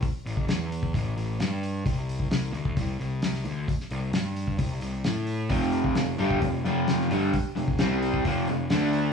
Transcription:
<<
  \new Staff \with { instrumentName = "Overdriven electric guitar" } { \clef bass \time 4/4 \key f \lydian \tempo 4 = 131 r1 | r1 | r1 | <f, c f>4 <f, c>8 <g, d g>8 <f, c>8 <f, c f>4 <g, d g>8 |
r8 <f, c>8 <c g c'>4 <f, c f>8 <f, c>8 <d a d'>4 | }
  \new Staff \with { instrumentName = "Picked electric bass" } { \clef bass \time 4/4 \key f \lydian r8 a,,8 e,4 a,,8 a,,8 g,4 | c,4 c,8 d,8 c,8 c,4 d,8 | r8 c,8 g,4 c,8 c,8 a,4 | f,,4 f,,8 g,,8 f,,8 f,,4 g,,8 |
r8 f,,8 c,4 f,,8 f,,8 d,4 | }
  \new DrumStaff \with { instrumentName = "Drums" } \drummode { \time 4/4 <hho bd>8 hho16 bd16 <hho sn>8 hho16 bd16 <hho bd>8 hho8 <hho sn>8 hho8 | <hho bd>8 hho16 bd16 <hho sn>8 hho16 bd16 <hho bd>8 hho8 <hho sn>16 sn16 hho8 | <hho bd>16 sn16 hho8 <hho sn>8 hho16 bd16 <hho bd>8 hho8 <hho sn>8 hho8 | <hho bd>16 sn16 hho16 bd16 <hho sn>8 hho16 bd16 <hho bd>8 hho8 <hho sn>16 sn16 hho8 |
<hho bd>8 hho16 bd16 <hho sn>8 hho16 bd16 <hho bd>8 hho8 <hho sn>8 hho8 | }
>>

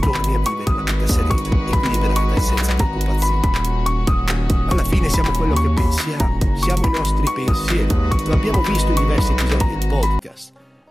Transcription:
<<
  \new Staff \with { instrumentName = "Felt piano" } { \time 4/4 \key gis \minor \tempo 4 = 141 b''4 cis'''8 dis'''4. cis'''4 | b''4 cis'''8 b''4 ais''4 b''8 | b''4 cis'''8 dis'''4. cis'''4 | b''4 cis'''8 b''4 ais''4 cis'''8 |
b''4 cis'''8 dis'''4. cis'''4 | b''4 cis'''8 b''4 ais''4 b''8 | }
  \new Staff \with { instrumentName = "String section" } { \time 4/4 \key gis \minor <gis dis' fis' b'>1~ | <gis dis' fis' b'>1 | <dis ais cis'>1~ | <dis ais cis'>1 |
<gis dis' fis' b'>1~ | <gis dis' fis' b'>1 | }
  \new Staff \with { instrumentName = "808-style bass" } { \clef bass \time 4/4 \key gis \minor gis,,4 r8 gis,,4 dis,8 gis,,8 gis,,8 | gis,,4. b,,4 gis,,4. | dis,,4. dis,,4 dis,,8 dis,,8 dis,,8 | dis,,8. dis,8. dis,8 r8 dis,,8 fis,,4 |
gis,,4 r8 gis,,4 dis,8 gis,,8 gis,,8 | gis,,4. b,,4 gis,,4. | }
  \new DrumStaff \with { instrumentName = "Drums" } \drummode { \time 4/4 <hh bd>16 hc16 hh8 hh8 <hh bd>8 <hc hh>8 <hh bd>8 \tuplet 3/2 { <hh bd>16 hh16 hh16 bd16 r16 r16 } | <hh bd>16 hc16 hh8 hh8 bd8 <hc hh>16 hc16 <hh bd>8 hh8 hh8 | <hh bd>16 hc16 hh8 hh8 <hh bd>8 <hc hh>8 <hh bd>8 \tuplet 3/2 { <hh bd>16 hh16 hh16 bd16 r16 r16 } | <hh bd>16 hc16 hh8 hh8 <hho bd>8 <hc hh>8 <hh bd>8 \tuplet 3/2 { <hh bd>16 r16 r16 hh16 hh16 hh16 } |
<hh bd>16 hc16 hh8 hh8 <hh bd>8 <hc hh>8 <hh bd>8 \tuplet 3/2 { <hh bd>16 hh16 hh16 bd16 r16 r16 } | <hh bd>16 hc16 hh8 hh8 bd8 <hc hh>16 hc16 <hh bd>8 hh8 hh8 | }
>>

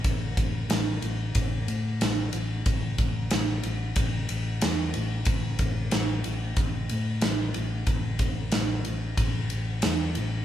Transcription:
<<
  \new Staff \with { instrumentName = "Fingered electric bass" } { \clef bass \time 4/4 \key c \lydian \tempo 4 = 92 a,,8 a,,8 a,,8 a,,8 a,,8 a,8 a,,8 a,,8 | a,,8 a,,8 a,,8 a,,8 a,,8 a,,8 e,8 a,,8 | a,,8 a,,8 a,,8 a,,8 a,,8 a,8 a,,8 a,,8 | a,,8 a,,8 a,,8 a,,8 a,,8 a,,8 e,8 a,,8 | }
  \new DrumStaff \with { instrumentName = "Drums" } \drummode { \time 4/4 <bd cymr>8 <bd cymr>8 <cymr sn>8 cymr8 <bd cymr>8 cymr8 <cymr sn>8 cymr8 | <bd cymr>8 <bd cymr>8 <cymr sn>8 cymr8 <bd cymr>8 cymr8 <cymr sn>8 cymr8 | <bd cymr>8 <bd cymr>8 <cymr sn>8 cymr8 <bd cymr>8 cymr8 <cymr sn>8 cymr8 | <bd cymr>8 <bd cymr>8 <cymr sn>8 cymr8 <bd cymr>8 cymr8 <cymr sn>8 cymr8 | }
>>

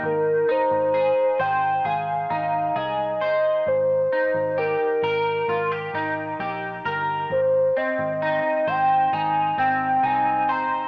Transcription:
<<
  \new Staff \with { instrumentName = "Soft synth lead" } { \time 4/4 \key aes \major \tempo 4 = 66 bes'8 c''4 g''8 f''4 ees''4 | c''4 bes'2 r4 | c''8 ees''4 g''8 aes''8 g''8 aes''8 bes''8 | }
  \new Staff \with { instrumentName = "Clean electric guitar" } { \time 4/4 \key aes \major r8 ees'8 aes'8 c''8 aes'8 ees'8 aes'8 c''8 | r8 ees'8 g'8 bes'8 f'16 g'16 ees'8 g'8 bes'8 | r8 c'8 ees'8 c''8 ees'8 c'8 ees'8 c''8 | }
  \new Staff \with { instrumentName = "Picked electric bass" } { \clef bass \time 4/4 \key aes \major aes,,8 r16 aes,,8 r16 aes,,8 aes,,8 aes,,8 c,8 g,,8 | aes,,8 r16 aes,,8 r16 aes,,8 aes,,8 aes,,8 bes,,8 g,,8 | aes,,8 r16 aes,,8 r16 aes,,8 aes,,8 aes,,8 c,8 g,,8 | }
>>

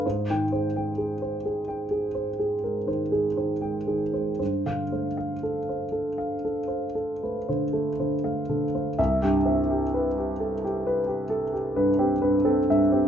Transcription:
<<
  \new Staff \with { instrumentName = "Grand piano" } { \time 9/8 \key g \major \tempo 4. = 42 << { r16 g''8 r2. r8. | r16 f''8 r2. r8. | e''8 r1 | } \\ { c''8 c''16 g''16 aes'16 c''16 aes'16 g''16 aes'16 c''16 aes'16 bes'16 c''16 aes'16 c''16 g''16 aes'16 c''16 | c''8 c''16 f''16 a'16 c''16 a'16 f''16 a'16 c''16 a'16 b'16 c''16 a'16 c''16 f''16 a'16 c''16 | r16 g'16 e''16 g'16 b'16 g'16 a'16 g'16 b'16 g'16 a'16 g'16 b'16 g'16 b'16 a'16 e''16 g'16 | } >> }
  \new Staff \with { instrumentName = "Grand piano" } { \clef bass \time 9/8 \key g \major aes,16 ees16 aes8 r4. r16 aes16 ees16 aes16 ees16 aes16 ees16 aes16 | g,16 d16 a8 r4. r16 a16 d16 a16 d16 a16 d16 a16 | c,16 g,16 c'8 r2 g,16 c'16 g,16 c'16 g,16 c'16 | }
>>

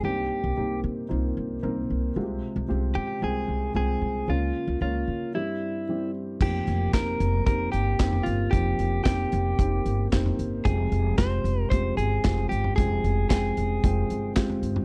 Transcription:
<<
  \new Staff \with { instrumentName = "Clean electric guitar" } { \time 4/4 \key f \minor \tempo 4 = 113 g'4. r2 r8 | r4. g'8 aes'4 aes'4 | f'4 f'4 e'4. r8 | g'4 bes'4 bes'8 g'4 f'8 |
g'4 g'2 r4 | aes'4 c''4 c''8 aes'4 g'8 | aes'4 aes'2 r4 | }
  \new Staff \with { instrumentName = "Upright piano" } { \time 4/4 \key f \minor <bes c' ees' g'>4 <bes c' ees' g'>4 <bes c' ees' f'>4 <bes c' ees' bes'>4 | <aes c' f' ges' g'>4 <aes c' f' g'>4 <aes c' f' g''>4 <aes c' f' g''>4 | <bes des' f' bes'>4 <bes des' f' bes'>4 <g c' e' g'>4 <g c' e' g'>4 | <bes c' ees' g'>4 <bes c' ees' g'>4 <bes c' ees' g'>4 <bes c' ees' g'>4 |
<bes c' ees' f'>4 <bes c' ees' g'>4 <bes c' ees' g'>4 <bes c' ees' g'>4 | <aes c' f' g''>4 <aes c' f' g'>4 <aes c' f' g'>4 <aes c' f' g'>4 | <aes c' f' g''>4 <aes c' f' g''>4 <aes c' f' g''>4 <aes c' f' g'>4 | }
  \new Staff \with { instrumentName = "Upright piano" } { \clef bass \time 4/4 \key f \minor g,4. r2 r8 | c4. r2 r8 | des4. r8 g,4. r8 | f4. r2 r8 |
f4. r2 r8 | c4. r2 r8 | c4. r2 r8 | }
  \new Staff \with { instrumentName = "Upright bass" } { \clef bass \time 4/4 \key f \minor c,8 r16 c,16 c,8 c8 c,8 c,8 c,8 c,8 | c,8 r16 c,16 c,8 c8 c,8 c,8 c,8 c,8 | des,8 r16 des,16 des,8 des8 r2 | f,,8 f,,8 f,,8 f,,8 f,,8 g,,8 f,,8 g,,8 |
f,,8 f,,8 f,,8 f,,8 f,,8 g,,8 f,,8 g,,8 | f,,8 f,,8 f,,8 f,,8 f,,8 g,,8 f,,8 g,,8 | f,,8 f,,8 f,,8 f,,8 f,,8 g,,8 f,,8 g,,8 | }
  \new DrumStaff \with { instrumentName = "Drums" } \drummode { \time 4/4 r4 r4 r4 r4 | r4 r4 r4 r4 | r4 r4 r4 r4 | <cymc bd>8 hh8 <hc hh bd sn>8 hh8 <hh bd>8 hh8 <hc hh bd sn>16 tomfh16 hh8 |
<hh bd>8 hh8 <hc hh bd sn>8 hh8 <hh bd>8 hh8 <hc hh bd sn>16 tomfh16 hh8 | <hh bd>8 hh8 <hc hh bd sn>8 hh8 <hh bd>8 hh8 <hc hh bd sn>16 tomfh16 hh16 tomfh16 | <hh bd>8 hh8 <hc hh bd sn>8 hh8 <hh bd>8 hh8 <hc hh bd sn>16 tomfh16 hh16 tomfh16 | }
>>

